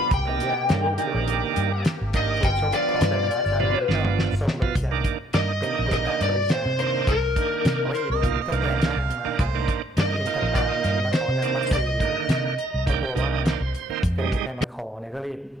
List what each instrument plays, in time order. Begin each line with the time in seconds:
Already playing: tonewheel organ F3, lead electric guitar B5
0.00 tonewheel organ B3 D4
0.11 fingered electric bass C2, horn section A#3 C4 G4, lead electric guitar G5, kick, closed hi-hat
0.27 tonewheel organ D#3 A#3 D4
0.40 closed hi-hat
0.69 fingered electric bass G2, tonewheel organ D#3 A#3 D4, snare, closed hi-hat
0.98 tonewheel organ D#3 A#3 D4, closed hi-hat
1.14 fingered electric bass A#1
1.28 closed hi-hat
1.56 fingered electric bass G2, closed hi-hat
1.85 snare, closed hi-hat
2.01 fingered electric bass G#1
2.13 tonewheel organ D#3 A#3 D4, lead electric guitar D#5, kick, closed hi-hat
2.43 fingered electric bass G1, horn section G3 B3 F4, lead electric guitar G5, kick, closed hi-hat
2.72 tonewheel organ F3 B3 D4, lead electric guitar D5, closed hi-hat
3.01 fingered electric bass G2, snare, closed hi-hat
3.31 closed hi-hat
3.46 fingered electric bass G1
3.60 tonewheel organ F3 B3 D4, high tom
3.88 fingered electric bass G1, tonewheel organ F3 B3 D4, snare
4.05 mid tom
4.19 snare
4.32 fingered electric bass G1
4.48 snare
4.61 tonewheel organ F3 B3 F4, muted fingered electric bass stroke, kick
4.75 fingered electric bass C2, kick, closed hi-hat
4.91 tonewheel organ D#3 A#3 D4
5.04 kick, closed hi-hat
5.33 fingered electric bass G2, tonewheel organ D#3 A#3 D4, lead electric guitar D#5, snare, closed hi-hat
5.62 tonewheel organ D#3 A#3 D4, closed hi-hat
5.79 fingered electric bass A#1
5.91 lead electric guitar D#5, kick, closed hi-hat
6.21 fingered electric bass G2, lead electric guitar D5, closed hi-hat
6.49 lead electric guitar C5, snare, closed hi-hat
6.66 fingered electric bass C3
6.78 tonewheel organ D#3 A#3 D4, lead electric guitar C5, closed hi-hat
7.07 fingered electric bass C2, lead electric guitar A#4, kick, closed hi-hat
7.36 tonewheel organ D#3 A#3 D4, kick, closed hi-hat
7.65 fingered electric bass C3, snare, closed hi-hat
7.95 harmonica C5, closed hi-hat
8.10 fingered electric bass C2, harmonica D#5
8.22 tonewheel organ D#3 A#3 F4, kick, closed hi-hat
8.41 harmonica D#5
8.51 fingered electric bass C2, tonewheel organ D#3 A#3 D4, harmonica F5, closed hi-hat
8.82 snare, closed hi-hat
8.96 fingered electric bass C2
9.10 closed hi-hat
9.25 tonewheel organ D#3 A#3 D4, muted fingered electric bass stroke
9.39 fingered electric bass C2, harmonica F4 G#4 C5, kick, closed hi-hat
9.55 tonewheel organ D#3 A#3 D4
9.68 kick, closed hi-hat
9.97 fingered electric bass G2, tonewheel organ D#3 A#3 D4, lead electric guitar D#5, snare, closed hi-hat
10.26 tonewheel organ D#3 A#3 F4, closed hi-hat
10.42 fingered electric bass A#1
10.55 lead electric guitar D#5, kick, closed hi-hat
10.84 fingered electric bass G2, closed hi-hat
11.13 lead electric guitar C5, snare, closed hi-hat
11.28 fingered electric bass C3
11.42 tonewheel organ D#3 A#3 D4, closed hi-hat
11.71 fingered electric bass C2, lead electric guitar D#5, kick, closed hi-hat
11.99 tonewheel organ D3 D#3 A#3, kick, closed hi-hat
12.29 fingered electric bass C3, snare, closed hi-hat
12.58 tonewheel organ A#5, closed hi-hat
12.74 fingered electric bass C2
12.86 tonewheel organ D#3 A#3 D4 G5, kick, closed hi-hat
13.15 fingered electric bass C2, tonewheel organ D#3 A#3 D4 D#5, closed hi-hat
13.45 tonewheel organ C5, snare, closed hi-hat
13.60 fingered electric bass C2
13.75 closed hi-hat
13.89 tonewheel organ D#3 A#3 C4, muted fingered electric bass stroke
14.03 fingered electric bass F2, kick, closed hi-hat
14.18 tonewheel organ G3 G#3 D#4
14.32 kick, closed hi-hat
14.61 fingered electric bass C2, tonewheel organ G3